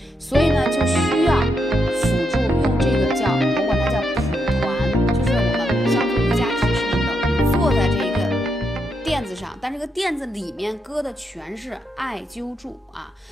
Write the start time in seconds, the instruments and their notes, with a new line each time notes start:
0.35 fretless electric bass F1, synth keys C4 D#4 F4 G#4, lead electric guitar D#5
0.51 muted clean electric guitar stroke
0.66 clean electric guitar A#3
0.81 fretless electric bass F2, clean electric guitar G#3
0.95 synth keys C4 D#4 F4 G#4, lead electric guitar G#4
1.12 clean electric guitar C4
1.27 fretless electric bass F1, muted clean electric guitar stroke
1.41 clean electric guitar A#3, lead electric guitar A#4
1.57 lead electric guitar C5
1.72 fretless electric bass G#1, clean electric guitar G#3
1.88 muted clean electric guitar stroke
2.03 fretless electric bass A#1, clean electric guitar F3
2.34 fretless electric bass C2, clean electric guitar A#3
2.48 fretless electric bass F1, synth keys C4 D#4 F4 A#4, muted clean electric guitar stroke
2.65 fretless electric bass G1, clean electric guitar G#3
2.79 fretless electric bass C2, synth keys C4 D4 D#4 G4, lead electric guitar C5
2.95 muted clean electric guitar stroke
3.11 clean electric guitar C4, lead electric guitar F5
3.26 fretless electric bass C3, clean electric guitar A#3
3.41 synth keys C4 D#4 G4, lead electric guitar D#5
3.57 clean electric guitar D4
3.72 fretless electric bass C2, muted clean electric guitar stroke
3.87 clean electric guitar C4
4.03 lead electric guitar D5
4.17 fretless electric bass D2, clean electric guitar A#3
4.33 lead electric guitar C5, muted clean electric guitar stroke
4.48 fretless electric bass C2, clean electric guitar G3
4.63 clean electric guitar G3
4.79 fretless electric bass C2
4.93 fretless electric bass A#1, synth keys A#3 D4 F4 A#4, muted clean electric guitar stroke
5.09 fretless electric bass F1, clean electric guitar A#3
5.25 fretless electric bass A#1, lead electric guitar D5
5.39 muted clean electric guitar stroke
5.54 clean electric guitar A#3
5.69 fretless electric bass A#2, clean electric guitar G#3, lead electric guitar C5
5.85 synth keys A#3 C#4 F4 A#4, lead electric guitar G4
5.92 synth keys D4
6.01 clean electric guitar C4
6.17 fretless electric bass A#1, muted clean electric guitar stroke
6.31 clean electric guitar A#3, lead electric guitar G#4
6.50 lead electric guitar A#4
6.62 fretless electric bass A#1, clean electric guitar G#3
6.77 muted clean electric guitar stroke
6.93 fretless electric bass C2, clean electric guitar F3
7.23 fretless electric bass D2, clean electric guitar A#3
7.38 fretless electric bass G1, synth keys A#3 D4 G4 A#4, muted clean electric guitar stroke
7.54 fretless electric bass D2, clean electric guitar G3
7.69 fretless electric bass G1, lead electric guitar A#4
7.84 muted clean electric guitar stroke
8.00 clean electric guitar C4, lead electric guitar D#5
8.15 fretless electric bass G2, clean electric guitar A#3
8.31 synth keys A#3 D4 G4 A#4, lead electric guitar D5
8.46 clean electric guitar D4
8.61 fretless electric bass A#1, muted clean electric guitar stroke
8.76 clean electric guitar C4
8.92 lead electric guitar C5
9.07 fretless electric bass G1, clean electric guitar A#3
9.22 lead electric guitar A#4, muted clean electric guitar stroke
9.38 fretless electric bass G1, clean electric guitar G3
9.53 clean electric guitar G3
9.69 fretless electric bass F1
9.83 fretless electric bass C2, synth keys A#3 D4 G4 C5, muted clean electric guitar stroke
9.99 fretless electric bass D2, clean electric guitar A#3